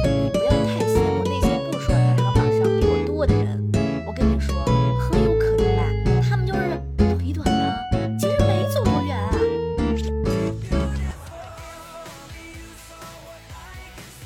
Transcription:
0.03 upright bass A1, steel-string acoustic guitar C#3 E3 A3 C#4 G#4 C#5
0.33 steel-string acoustic guitar D5, muted upright bass stroke
0.50 upright bass A2, steel-string acoustic guitar C#3 E3 A3 C#4 G#4 B4
0.80 steel-string acoustic guitar A4
0.95 upright bass F#2, steel-string acoustic guitar C#3 E3 A#3 C#4 F#4 A#4
1.25 steel-string acoustic guitar B4
1.42 upright bass C#3, steel-string acoustic guitar C#3 E3 A#3 C#4 F#4 C#5
1.72 steel-string acoustic guitar D5
1.88 upright bass B2, steel-string acoustic guitar B2 F#3 A3 D4 F#4 C#5
2.18 steel-string acoustic guitar B4
2.34 upright bass A2, steel-string acoustic guitar B2 F#3 A3 D4 F#4 A4
2.64 steel-string acoustic guitar G4
2.81 upright bass E2, steel-string acoustic guitar E3 B3 D4 G#4
3.28 upright bass G#2, steel-string acoustic guitar E3 B3 D4 G#4
3.74 upright bass E2, steel-string acoustic guitar C#3 E3 A3 C#4 G#4 E5
4.20 upright bass C#2, steel-string acoustic guitar C#3 E3 A3 C#4 G#4
4.49 steel-string acoustic guitar C#5
4.67 upright bass B1, steel-string acoustic guitar C#3 E3 A3 C#4 G#4 B4
5.13 upright bass A1, steel-string acoustic guitar C#3 E3 A3 C#4 G#4 A4
5.58 upright bass G#1, steel-string acoustic guitar D3 F#3 B3 F#4 G#4
6.05 upright bass B1, steel-string acoustic guitar D3 F#3 B3 F#4 G#4
6.52 upright bass C#2, steel-string acoustic guitar C#3 G#3 B3 F4 G#4
6.98 upright bass F2, steel-string acoustic guitar C#3 G#3 B3 F4 G#4
7.44 upright bass F#2, steel-string acoustic guitar C#3 E3 A3 C#4 F#4 F#5
7.75 muted upright bass stroke
7.91 upright bass A2, steel-string acoustic guitar C#3 E3 A3 C#4 F#4
8.23 steel-string acoustic guitar D5
8.38 upright bass G#2, steel-string acoustic guitar C#3 E3 A3 C#4 F#4 C#5
8.84 upright bass F#2, steel-string acoustic guitar C#3 E3 A3 C#4 F#4 B4
9.31 upright bass E2, steel-string acoustic guitar E3 A#3 D4 G4 A#4
9.77 upright bass D2, steel-string acoustic guitar E3 A#3 D4 G4
9.93 steel-string acoustic guitar A4
10.24 upright bass A1, steel-string acoustic guitar E3 G3 C#4 E4 A4
10.71 upright bass C#2, steel-string acoustic guitar E3 G3 C#4 E4 A4

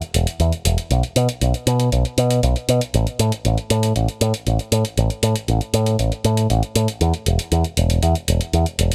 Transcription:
0.02 closed hi-hat
0.14 picked electric bass E1, closed hi-hat
0.27 closed hi-hat
0.40 picked electric bass E2, closed hi-hat
0.52 closed hi-hat
0.65 picked electric bass E1, closed hi-hat
0.78 closed hi-hat
0.91 picked electric bass B1, closed hi-hat
1.03 closed hi-hat
1.16 picked electric bass B2, closed hi-hat
1.29 closed hi-hat
1.41 picked electric bass B1, closed hi-hat
1.54 closed hi-hat
1.67 picked electric bass B2, closed hi-hat
1.80 closed hi-hat
1.92 picked electric bass B1, closed hi-hat
2.05 closed hi-hat
2.18 picked electric bass B2, closed hi-hat
2.31 closed hi-hat
2.43 picked electric bass B1, closed hi-hat
2.56 closed hi-hat
2.69 picked electric bass B2, closed hi-hat
2.81 closed hi-hat
2.94 picked electric bass A1, closed hi-hat
3.07 closed hi-hat
3.19 picked electric bass A2, closed hi-hat
3.32 closed hi-hat
3.45 picked electric bass A1, closed hi-hat
3.58 closed hi-hat
3.70 picked electric bass A2, closed hi-hat
3.83 closed hi-hat
3.96 picked electric bass A1, closed hi-hat
4.08 closed hi-hat
4.21 picked electric bass A2, closed hi-hat
4.34 closed hi-hat
4.47 picked electric bass A1, closed hi-hat
4.59 closed hi-hat
4.72 picked electric bass A2, closed hi-hat
4.85 closed hi-hat
4.97 picked electric bass A1, closed hi-hat
5.10 closed hi-hat
5.23 picked electric bass A2, closed hi-hat
5.36 closed hi-hat
5.48 picked electric bass A1, closed hi-hat
5.61 closed hi-hat
5.74 picked electric bass A2, closed hi-hat
5.86 closed hi-hat
5.99 picked electric bass A1, closed hi-hat
6.12 closed hi-hat
6.25 picked electric bass A2, closed hi-hat
6.37 closed hi-hat
6.50 picked electric bass A1, closed hi-hat
6.63 closed hi-hat
6.75 picked electric bass A2, closed hi-hat
6.88 closed hi-hat
7.01 picked electric bass E2, closed hi-hat
7.14 closed hi-hat
7.26 picked electric bass E1, closed hi-hat
7.39 closed hi-hat
7.52 picked electric bass E2, closed hi-hat
7.64 closed hi-hat
7.77 picked electric bass E1, closed hi-hat
7.90 closed hi-hat
8.03 picked electric bass E2, closed hi-hat
8.15 closed hi-hat
8.28 picked electric bass E1, closed hi-hat
8.41 closed hi-hat
8.53 picked electric bass E2, closed hi-hat
8.66 closed hi-hat
8.79 picked electric bass E1, closed hi-hat

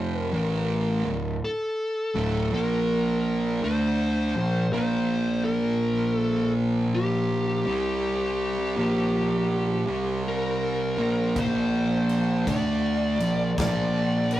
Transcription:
Already playing: picked electric bass F1, distorted electric guitar F2 C3 F3, lead electric guitar C5
0.20 lead electric guitar A#4
0.31 picked electric bass A1, distorted electric guitar A2 E3 A3
1.04 picked electric bass D1, distorted electric guitar D2 A2
1.45 lead electric guitar A4
2.14 picked electric bass D1, distorted electric guitar D2 A2 D3
2.51 picked electric bass A#1, distorted electric guitar A#2 F3 A#3, lead electric guitar A#4
3.62 picked electric bass D2, distorted electric guitar D3 A3 D4, lead electric guitar C5
4.35 picked electric bass A#1, distorted electric guitar A#2 F3
4.72 picked electric bass A#1, distorted electric guitar A#2 F3 A#3, lead electric guitar C5
5.45 lead electric guitar A#4
6.16 lead electric guitar A4
6.95 lead electric guitar G4
7.65 picked electric bass C2, distorted electric guitar C3 G3 C4
8.76 picked electric bass A#1, distorted electric guitar A#2 F3 A#3
9.87 picked electric bass C2, distorted electric guitar C3 G3 C4
10.28 lead electric guitar A#4
10.97 picked electric bass A#1, distorted electric guitar A#2 F3 A#3
11.35 picked electric bass A#1, distorted electric guitar A#2 F3 A#3, kick, crash
11.39 lead electric guitar C5
12.09 crash
12.46 picked electric bass D2, distorted electric guitar D3 A3 D4, lead electric guitar D5, kick, crash
13.19 picked electric bass A#1, distorted electric guitar A#2 F3, crash
13.56 picked electric bass A#1, distorted electric guitar A#2 F3 A#3, kick, snare, crash
13.61 lead electric guitar D5
14.31 lead electric guitar C5, crash

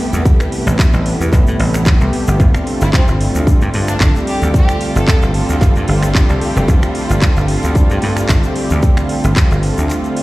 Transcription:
Already playing: analog synth pad C3 G3 A3 B3 G4, violin section A3 G4 B4
0.13 slap bass E2, closed hi-hat, shaker
0.23 analog synth pad C3 G3 A3 B3 E4, kick, closed hi-hat, shaker
0.40 finger snap, closed hi-hat, shaker
0.52 open hi-hat
0.67 slap bass A1, closed hi-hat, shaker
0.79 kick, clap, closed hi-hat, shaker
0.93 slap bass A1, closed hi-hat, shaker
1.05 analog synth pad C3 G3 A3 B3 E4, open hi-hat
1.20 slap bass E2, closed hi-hat, shaker
1.33 slap bass A1, kick, clap, closed hi-hat, shaker
1.47 slap bass A2, closed hi-hat, shaker
1.59 slap bass A1, open hi-hat
1.74 finger snap, closed hi-hat, shaker
1.85 analog synth pad C3 G3 A3 B3 G4, kick, clap, closed hi-hat, shaker
2.01 slap bass C2, closed hi-hat, shaker
2.13 open hi-hat
2.28 slap bass G1, closed hi-hat, shaker
2.38 slap bass G1, analog synth pad D3 G3 A3 C4 F4, violin section G3 F4 A4, kick, closed hi-hat, shaker
2.54 finger snap, closed hi-hat, shaker
2.67 open hi-hat
2.81 slap bass G1, violin section E4, closed hi-hat, shaker
2.93 violin section C4, kick, clap, closed hi-hat, shaker
3.08 slap bass G1, closed hi-hat, shaker
3.19 analog synth pad D3 G3 A3 C4 F4, open hi-hat
3.35 slap bass D2, closed hi-hat, shaker
3.47 kick, closed hi-hat, shaker
3.61 slap bass G2, closed hi-hat, shaker
3.74 slap bass G2, open hi-hat
3.88 violin section D4, finger snap, closed hi-hat, shaker
4.00 slap bass G1, analog synth pad D3 G3 A3 C4 G4, violin section D4, kick, clap, closed hi-hat, shaker
4.15 closed hi-hat, shaker
4.27 violin section G4, open hi-hat
4.42 slap bass D2, closed hi-hat, shaker
4.53 analog synth pad D3 G3 A3 C4 F4, violin section G4, kick, closed hi-hat, shaker
4.69 finger snap, closed hi-hat, shaker
4.81 open hi-hat
4.95 slap bass G1, violin section A4, closed hi-hat, shaker
5.08 kick, clap, closed hi-hat, shaker
5.22 slap bass G1, closed hi-hat, shaker
5.33 analog synth pad D3 G3 A3 C4 F4, open hi-hat
5.49 slap bass D2, closed hi-hat, shaker
5.61 slap bass G1, kick, clap, closed hi-hat, shaker
5.76 slap bass G2, closed hi-hat, shaker
5.88 slap bass G1, open hi-hat
6.03 finger snap, closed hi-hat, shaker
6.14 analog synth pad D3 G3 A3 C4 G4, kick, clap, closed hi-hat, shaker
6.29 slap bass C2, closed hi-hat, shaker
6.41 muted slap bass stroke, open hi-hat
6.56 slap bass F1, closed hi-hat, shaker
6.67 slap bass G1, analog synth pad D3 G3 A3 C4 F4, kick, closed hi-hat, shaker
6.82 finger snap, closed hi-hat, shaker
6.95 open hi-hat
7.09 slap bass G1, closed hi-hat, shaker
7.22 kick, clap, closed hi-hat, shaker
7.36 slap bass G1, closed hi-hat, shaker
7.47 analog synth pad D3 G3 A3 C4 F4, open hi-hat
7.63 slap bass D2, closed hi-hat, shaker
7.75 kick, closed hi-hat, shaker
7.90 slap bass G2, closed hi-hat, shaker
8.02 slap bass G2, open hi-hat
8.17 finger snap, closed hi-hat, shaker
8.28 slap bass G1, analog synth pad D3 G3 A3 C4 G4, kick, clap, closed hi-hat, shaker
8.43 closed hi-hat, shaker
8.56 open hi-hat
8.70 slap bass D2, closed hi-hat, shaker
8.81 analog synth pad D3 G3 A3 C4 F4, kick, closed hi-hat, shaker
8.97 finger snap, closed hi-hat, shaker
9.09 open hi-hat
9.24 slap bass G1, closed hi-hat, shaker
9.36 kick, clap, closed hi-hat, shaker
9.51 slap bass G1, closed hi-hat, shaker
9.62 analog synth pad D3 G3 A3 C4 F4, open hi-hat
9.78 slap bass D2, closed hi-hat, shaker
9.90 clap, closed hi-hat, shaker
10.04 closed hi-hat, shaker
10.17 open hi-hat

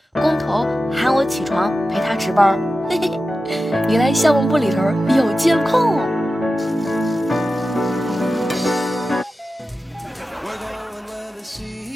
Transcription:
0.15 grand piano D2 D3 A3 E4 F#4 D5, analog synth pad E3 A3 D4 F#4
0.61 grand piano A3 E4 F#4 B4
1.06 grand piano A3 E4 F#4 D5
1.50 grand piano A3 E4 F#4 D5
1.94 grand piano A3 E4 F#4 D5
2.38 grand piano A3 E4 F#4 E5
2.84 grand piano E5 A5
3.28 grand piano C#5 F#5
3.50 grand piano A4 D5
3.72 grand piano A1 A2 A3 C#4 E4 C#5, analog synth pad C#4 A4
4.16 grand piano A3 C#4 E4 A4
4.63 grand piano A3 C#4 E4 C#5
5.07 grand piano A3 C#4 E4 C#5
5.52 grand piano A3 C#4 E4 C#5
5.96 grand piano A3 C#4 E4 F#4
6.41 grand piano A3 C#4 E4 C#5
6.85 grand piano A3 C#4 E4 C#5
7.30 grand piano B1 B2 B3 D4 F#4 D5, analog synth pad D4 B4
7.34 analog synth pad F#3 B3
7.74 grand piano B3 D4 F#4 A4
8.19 grand piano B3 D4 F#4 D5
8.64 grand piano B3 D4 F#4 A4
9.09 grand piano B3 D4 F#4 C#5

